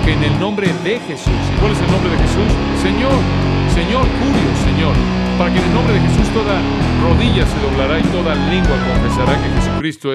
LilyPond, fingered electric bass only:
\new Staff \with { instrumentName = "Fingered electric bass" } { \clef bass \time 4/4 \key cis \minor \tempo 4 = 98 cis,,8 r4. fis,,8 cis,,4 e,,8 | cis,,4 fis,,4 b,,8 cis,,4 fis,,8 | b,,4 e,,4 cis,,4 e,,4 | cis,,4 fis,,4 b,,8 cis,,4 fis,,8 | }